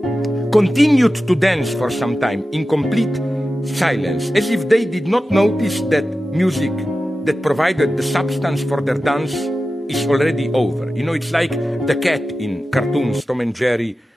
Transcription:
0.03 1.57 A#2 medium
0.03 1.59 G#3 medium
0.03 1.59 C#4 medium
0.03 1.60 F4 medium
1.58 1.90 A#2 medium
1.58 1.89 G#3 medium
1.58 1.89 C#4 medium
1.58 1.88 F4 medium
1.89 2.82 G#3 soft
1.89 2.83 C#4 soft
1.89 2.84 F4 soft
2.82 4.04 C#3 medium
2.82 4.06 G#3 medium
2.82 4.06 C4 medium
2.82 4.06 F4 medium
4.05 4.37 C#3 medium
4.05 4.38 G#3 medium
4.05 4.38 C4 medium
4.05 4.37 F4 medium
4.38 5.31 G#3 soft
4.38 5.32 C4 soft
4.38 5.31 F4 medium
5.30 6.53 G#2 medium
5.30 6.54 F#3 medium
5.30 6.55 C4 medium
5.30 6.55 D#4 medium
6.54 6.85 G#2 medium
6.54 6.86 F#3 medium
6.54 6.85 C4 medium
6.54 6.85 D#4 medium
6.86 7.78 F#3 soft
6.86 7.79 C4 soft
6.86 7.78 D#4 medium
7.77 9.01 C#3 medium
7.77 9.02 G#3 medium
7.77 9.02 C4 medium
7.77 9.03 F4 medium
9.02 9.33 C#3 medium
9.02 9.33 G#3 medium
9.02 9.33 C4 medium
9.02 9.32 F4 medium
9.33 9.95 G#3 soft
9.33 9.94 C4 medium
9.33 9.93 F4 medium
9.93 11.48 A#2 medium
9.93 11.50 G#3 medium
9.93 11.50 C#4 medium
9.93 11.51 F4 medium
11.50 11.80 A#2 medium
11.50 11.81 G#3 medium
11.50 11.80 C#4 medium
11.50 11.79 F4 medium
11.80 12.73 G#3 soft
11.80 12.74 C#4 medium
11.80 12.75 F4 medium
12.73 13.21 C#3 medium
12.73 13.21 G#3 medium
12.73 13.21 C4 medium
12.73 13.21 F4 medium

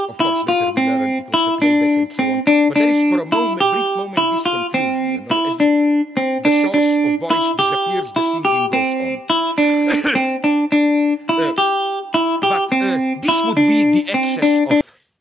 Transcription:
0.20 0.40 E4 medium
0.48 0.69 F4 medium
0.77 1.17 C4 medium
1.34 1.54 E4 medium
1.62 2.02 D4 medium
2.19 2.39 C4 medium
2.47 2.67 D4 medium
2.76 3.16 D4 medium
3.32 3.52 E4 medium
3.60 4.01 G4 medium
4.17 4.38 E4 medium
4.45 4.66 F4 medium
4.74 5.15 C4 medium
5.31 5.51 E4 medium
5.60 6.00 D4 medium
6.17 6.37 C4 medium
6.45 6.65 D4 medium
6.74 7.14 D4 medium
7.30 7.51 E4 medium
7.59 7.99 G4 medium
8.16 8.36 E4 medium
8.45 8.65 G4 medium
8.73 9.14 C4 medium
9.30 9.50 E4 medium
9.58 9.99 D4 medium
10.15 10.36 C4 medium
10.44 10.64 D4 medium
10.72 11.13 D4 medium
11.29 11.49 E4 medium
11.58 11.98 G4 medium
12.14 12.35 E4 medium
12.43 12.63 G4 medium
12.72 13.12 C4 medium
13.28 13.49 E4 medium
13.57 13.97 D4 medium
14.14 14.34 C4 medium
14.42 14.63 D4 medium
14.71 14.81 D4 medium

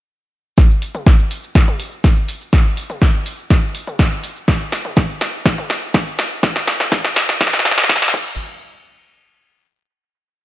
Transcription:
0.58 kick loud
0.58 snare soft
0.58 shaker medium
0.70 shaker soft
0.82 open hi-hat loud
0.82 shaker medium
0.95 mid tom medium
0.95 shaker soft
1.06 kick loud
1.06 snare soft
1.06 shaker medium
1.19 shaker soft
1.31 open hi-hat loud
1.31 shaker medium
1.44 shaker soft
1.55 kick loud
1.55 snare medium
1.55 shaker medium
1.68 mid tom medium
1.68 shaker soft
1.80 open hi-hat loud
1.80 shaker medium
1.92 shaker soft
2.04 kick loud
2.04 snare medium
2.04 shaker medium
2.17 shaker soft
2.28 open hi-hat loud
2.28 shaker medium
2.41 shaker soft
2.53 kick loud
2.53 snare medium
2.53 shaker medium
2.65 shaker soft
2.77 open hi-hat loud
2.77 shaker medium
2.90 mid tom medium
2.90 shaker soft
3.02 kick loud
3.02 snare medium
3.02 shaker medium
3.14 shaker soft
3.26 open hi-hat loud
3.26 shaker medium
3.39 shaker soft
3.50 kick loud
3.50 snare medium
3.50 shaker medium
3.63 shaker soft
3.75 open hi-hat loud
3.75 shaker medium
3.87 mid tom medium
3.87 shaker soft
3.99 kick loud
3.99 snare medium
3.99 shaker medium
4.12 shaker soft
4.24 open hi-hat loud
4.24 shaker medium
4.36 shaker soft
4.48 kick loud
4.48 snare medium
4.48 shaker medium
4.61 shaker soft
4.72 snare medium
4.72 open hi-hat loud
4.72 shaker medium
4.85 mid tom medium
4.85 shaker soft
4.97 kick loud
4.97 snare medium
4.97 shaker medium
5.09 shaker soft
5.21 snare medium
5.21 open hi-hat loud
5.21 shaker medium
5.34 shaker soft
5.46 kick loud
5.46 snare medium
5.46 shaker medium
5.58 mid tom medium
5.58 shaker soft
5.70 snare medium
5.70 open hi-hat loud
5.70 shaker medium
5.83 shaker soft
5.94 kick loud
5.94 snare medium
5.94 shaker medium
6.07 shaker soft
6.19 snare medium
6.19 open hi-hat loud
6.19 shaker medium
6.31 shaker soft
6.43 kick loud
6.43 snare medium
6.43 shaker medium
6.56 snare medium
6.56 shaker soft
6.67 snare medium
6.67 open hi-hat loud
6.67 shaker medium
6.80 snare medium
6.80 mid tom medium
6.80 shaker soft
6.92 kick loud
6.92 snare medium
6.92 shaker medium
7.05 snare medium
7.05 shaker soft
7.16 snare loud
7.16 open hi-hat loud
7.16 shaker medium
7.29 snare medium
7.29 shaker soft
7.41 kick loud
7.41 snare loud
7.41 shaker medium
7.47 snare medium
7.53 snare medium
7.53 shaker soft
7.59 snare medium
7.65 snare loud
7.65 open hi-hat loud
7.65 shaker medium
7.71 snare medium
7.78 snare loud
7.78 mid tom medium
7.78 shaker soft
7.84 snare medium
7.89 kick loud
7.89 snare loud
7.89 shaker medium
7.96 snare loud
8.02 snare loud
8.02 shaker soft
8.08 snare loud
8.14 kick loud
8.14 crash medium

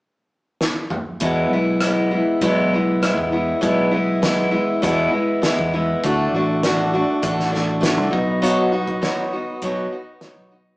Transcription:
0.61 snare medium
0.90 mid tom medium
1.20 1.44 E2 medium
1.20 1.52 E2 medium
1.20 1.52 B2 medium
1.20 1.52 E3 medium
1.20 1.53 G#3 medium
1.20 1.52 B3 medium
1.20 1.52 E4 medium
1.20 kick loud
1.20 closed hi-hat medium
1.50 2.21 B1 medium
1.50 1.80 E3 soft
1.50 1.82 G#3 soft
1.50 1.82 B3 medium
1.50 1.83 E4 medium
1.80 2.12 E3 medium
1.80 2.11 G#3 medium
1.80 2.11 B3 medium
1.80 2.10 E4 medium
1.80 cross-stick medium
1.80 closed hi-hat medium
2.11 2.41 E3 soft
2.11 2.42 G#3 soft
2.11 2.41 B3 soft
2.11 2.41 E4 medium
2.41 3.17 B1 medium
2.41 2.72 E2 medium
2.41 2.72 B2 medium
2.41 2.72 E3 medium
2.41 2.73 G#3 medium
2.41 2.73 B3 medium
2.41 2.72 E4 medium
2.41 kick loud
2.41 closed hi-hat medium
2.73 3.01 E3 soft
2.73 3.02 G#3 soft
2.73 3.02 B3 soft
2.73 3.03 E4 soft
3.02 3.33 E3 medium
3.02 3.32 G#3 medium
3.02 3.32 B3 medium
3.02 3.31 E4 medium
3.02 cross-stick loud
3.02 closed hi-hat medium
3.17 3.52 E2 medium
3.17 kick medium
3.32 3.60 E3 soft
3.32 3.61 G#3 soft
3.32 3.61 B3 medium
3.32 3.61 E4 medium
3.61 4.56 B1 loud
3.61 3.92 E2 medium
3.61 3.92 B2 medium
3.61 3.92 E3 medium
3.61 3.92 G#3 medium
3.61 3.91 B3 medium
3.61 3.90 E4 medium
3.61 kick loud
3.61 closed hi-hat medium
3.91 4.21 E3 soft
3.91 4.21 G#3 soft
3.91 4.23 B3 medium
3.91 4.22 E4 medium
4.22 4.52 E3 medium
4.22 4.51 G#3 medium
4.22 4.50 B3 medium
4.22 4.50 E4 medium
4.22 snare loud
4.22 closed hi-hat medium
4.51 4.81 E3 soft
4.51 4.82 G#3 medium
4.51 4.82 B3 medium
4.51 4.82 E4 medium
4.82 5.13 E2 medium
4.82 5.06 E2 medium
4.82 5.13 B2 medium
4.82 5.13 E3 loud
4.82 5.12 G#3 medium
4.82 5.11 B3 medium
4.82 5.10 E4 loud
4.82 kick loud
4.82 closed hi-hat medium
5.11 5.41 E3 soft
5.11 5.42 G#3 soft
5.11 5.42 B3 soft
5.11 5.42 E4 medium
5.42 5.72 E3 medium
5.42 5.73 G#3 medium
5.42 5.73 B3 medium
5.42 5.72 E4 medium
5.42 snare loud
5.42 closed hi-hat medium
5.59 5.94 E2 medium
5.59 kick medium
5.73 6.03 E3 soft
5.73 6.04 G#3 soft
5.73 6.04 B3 medium
5.73 6.03 E4 medium
6.03 6.26 D2 loud
6.03 6.33 D3 medium
6.03 6.34 A3 medium
6.03 6.34 D4 medium
6.03 8.11 D4 medium
6.03 6.33 F#4 medium
6.03 8.11 F#4 medium
6.03 8.12 A4 medium
6.03 8.11 D5 medium
6.03 kick medium
6.03 closed hi-hat medium
6.32 7.02 A1 medium
6.32 6.62 A3 soft
6.32 6.63 D4 medium
6.32 6.63 F#4 medium
6.63 6.93 D3 medium
6.63 6.93 A3 medium
6.63 6.94 D4 medium
6.63 6.92 F#4 medium
6.63 snare medium
6.63 closed hi-hat medium
6.93 7.22 A3 soft
6.93 7.22 D4 medium
6.93 7.22 F#4 medium
7.22 7.97 A1 medium
7.22 7.53 D3 medium
7.22 7.52 A3 medium
7.22 7.51 D4 medium
7.22 7.50 F#4 loud
7.22 kick loud
7.22 closed hi-hat medium
7.39 snare soft
7.51 7.80 A3 soft
7.51 7.80 D4 medium
7.51 7.81 F#4 medium
7.51 snare soft
7.80 8.12 D3 medium
7.80 8.12 A3 medium
7.80 8.11 D4 medium
7.80 8.09 F#4 medium
7.80 snare loud
7.80 closed hi-hat medium
7.97 8.09 C2 medium
8.11 9.05 B1 medium
8.11 8.41 B3 soft
8.11 8.41 D#4 soft
8.11 10.76 D#4 medium
8.11 8.42 F#4 medium
8.11 10.76 F#4 medium
8.11 10.76 B4 medium
8.11 10.76 D#5 medium
8.11 kick medium
8.42 8.72 B2 medium
8.42 8.72 F#3 medium
8.42 8.72 B3 medium
8.42 8.72 D#4 medium
8.42 8.71 F#4 loud
8.42 closed hi-hat medium
8.72 9.00 B3 soft
8.72 9.01 D#4 medium
8.72 9.02 F#4 medium
8.88 kick medium
9.02 9.32 F#3 medium
9.02 9.32 B3 medium
9.02 9.32 D#4 medium
9.02 9.32 F#4 medium
9.02 snare loud
9.02 closed hi-hat medium
9.33 9.63 B3 soft
9.33 9.63 D#4 soft
9.33 9.63 F#4 medium
9.62 9.85 B1 medium
9.62 9.93 B2 medium
9.62 9.93 F#3 medium
9.62 9.92 B3 medium
9.62 9.91 D#4 medium
9.62 9.91 F#4 medium
9.62 kick loud
9.62 closed hi-hat medium
9.92 10.22 B3 soft
9.92 10.23 D#4 soft
9.92 10.22 F#4 medium
10.21 10.53 F#3 medium
10.21 10.52 B3 medium
10.21 10.50 F#4 medium
10.21 snare medium
10.21 closed hi-hat medium
10.25 10.51 D#4 medium
10.38 10.72 B1 medium
10.51 10.76 B3 soft
10.51 10.76 D#4 medium
10.51 10.76 F#4 medium

